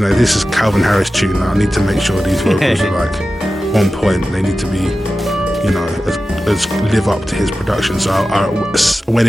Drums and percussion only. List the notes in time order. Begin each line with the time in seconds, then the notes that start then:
0.11 high bongo, maracas
0.31 high bongo, maracas
0.52 high bongo, maracas
0.73 maracas
0.93 high bongo, maracas
1.14 high bongo, maracas
1.34 high bongo, low bongo, maracas
1.55 high bongo, maracas
1.76 high bongo, maracas
1.96 high bongo, maracas
2.17 high bongo, maracas
2.38 maracas
2.58 high bongo, maracas
2.79 high bongo, maracas
2.99 high bongo, low bongo, maracas
3.20 high bongo, maracas
3.41 high bongo, maracas
3.61 high bongo, maracas
3.81 high bongo, maracas
4.03 maracas
4.23 high bongo, maracas
4.43 high bongo, maracas
4.64 high bongo, low bongo, maracas
4.85 high bongo, maracas
5.05 high bongo, maracas
5.26 high bongo, maracas
5.46 high bongo, maracas
5.67 maracas
5.88 high bongo, maracas
6.08 high bongo, maracas
6.29 high bongo, low bongo, maracas
6.50 high bongo, maracas
6.70 high bongo, maracas
6.91 high bongo, maracas
7.12 high bongo, maracas
7.32 maracas
7.52 high bongo, maracas
7.73 high bongo, maracas
7.94 high bongo, low bongo, maracas
8.15 high bongo, maracas
8.35 high bongo, maracas
8.55 high bongo, maracas
8.76 high bongo, maracas